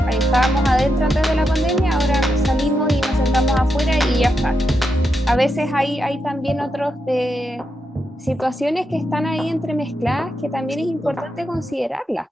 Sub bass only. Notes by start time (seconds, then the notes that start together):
0.00 A#1
0.66 F1
1.11 A#1
1.78 A#1
2.45 F1
3.12 A#1
3.57 A#1
4.24 F1
4.69 A#1
4.92 D#2
5.14 A#1